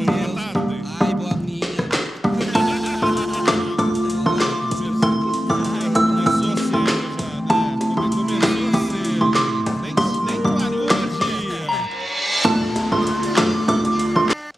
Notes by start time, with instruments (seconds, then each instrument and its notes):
0.08 808-style bass G1, synth pluck G3 A#3 D4 G4, kick
0.55 808-style bass G1, synth pluck G3 A#3 D4 G4, kick
1.00 808-style bass A#1, synth pluck G3 A#3 D4 G4
1.31 808-style bass G1, kick
1.62 snare
1.79 808-style bass F1, kick, cross-stick
1.92 snare, clap
2.24 synth pluck G3 A#3 D4 G4, kick
2.41 snare
2.55 808-style bass D2, analog synth pad D3 A3 F4, synth pluck A3 D4 F4 A4, synth bell A5, kick, closed hi-hat, crash
2.86 closed hi-hat
3.02 808-style bass D2, synth pluck A3 D4 F4 A4, synth bell C6, kick
3.17 closed hi-hat
3.33 closed hi-hat
3.47 808-style bass F2, synth pluck A3 D4 F4 A4, synth bell D6, snare, clap, closed hi-hat
3.78 808-style bass D2, synth pluck A3 D4 F4 A4, synth bell D6, kick, closed hi-hat
3.95 closed hi-hat
4.10 closed hi-hat
4.26 808-style bass C2, synth pluck A3 D4 F4 A4, synth bell C6, kick
4.40 synth bell D6, snare, clap, closed hi-hat
4.71 kick, closed hi-hat
5.02 808-style bass A1, analog synth pad E3 C4, synth pluck A3 C4 E4 A4, synth bell C6, kick, closed hi-hat
5.34 closed hi-hat
5.50 808-style bass A1, synth pluck A3 C4 E4 A4, synth bell D6, kick
5.64 closed hi-hat
5.81 closed hi-hat
5.95 808-style bass C2, synth pluck A3 C4 E4 A4, synth bell E6, closed hi-hat
6.26 808-style bass A1, synth pluck A3 C4 E4 A4, synth bell E6, kick, closed hi-hat
6.43 closed hi-hat
6.57 snare, closed hi-hat
6.73 808-style bass G1, synth pluck A3 C4 E4 A4, synth bell C6, kick
6.87 snare, clap, closed hi-hat
7.19 kick, closed hi-hat
7.50 808-style bass C2, analog synth pad C3 A3 E4, synth pluck A3 C4 E4 G4, synth bell A5, kick, closed hi-hat, high bongo
7.81 closed hi-hat, high bongo
7.97 808-style bass C2, synth pluck A3 C4 E4 G4, synth bell C6, kick
8.12 closed hi-hat
8.28 closed hi-hat
8.42 808-style bass D2, synth pluck A3 C4 E4 G4, synth bell D6, snare, clap, closed hi-hat, low bongo
8.73 808-style bass C2, synth pluck A3 C4 E4 G4, synth bell D6, kick, closed hi-hat, high bongo
8.90 closed hi-hat, high bongo
9.05 closed hi-hat
9.21 808-style bass A#1, synth pluck A3 C4 E4 G4, synth bell C6, kick
9.35 synth bell D6, snare, clap, closed hi-hat
9.66 kick, closed hi-hat, low bongo
9.97 808-style bass G1, synth pluck G3 A#3 D4 G4, analog synth pad G3 D4 A#4, synth bell C6, kick, closed hi-hat, high bongo
10.14 closed hi-hat
10.28 closed hi-hat, high bongo
10.45 808-style bass G1, synth pluck G3 A#3 D4 G4, synth bell D6, kick
10.59 closed hi-hat
10.89 808-style bass A#1, synth pluck G3 A#3 D4 G4, synth bell D6, snare, clap, closed hi-hat, low bongo
11.21 synth bell D6, kick, snare, reverse cymbal
11.69 synth bell A#5
12.44 808-style bass D2, analog synth pad D3 A3 F4, synth pluck A3 D4 F4 A4, synth bell A5, kick, closed hi-hat, downlifter, high bongo
12.76 closed hi-hat, high bongo
12.92 808-style bass D2, synth pluck A3 D4 F4 A4, synth bell C6, kick, high bongo
13.07 closed hi-hat
13.23 closed hi-hat
13.37 808-style bass F2, synth pluck A3 D4 F4 A4, synth bell D6, snare, clap, closed hi-hat, low bongo
13.68 808-style bass D2, synth pluck A3 D4 F4 A4, synth bell D6, kick, closed hi-hat, high bongo
13.85 closed hi-hat, high bongo
13.99 closed hi-hat
14.15 808-style bass C2, synth pluck A3 D4 F4 A4, synth bell C6, kick, high bongo
14.29 clap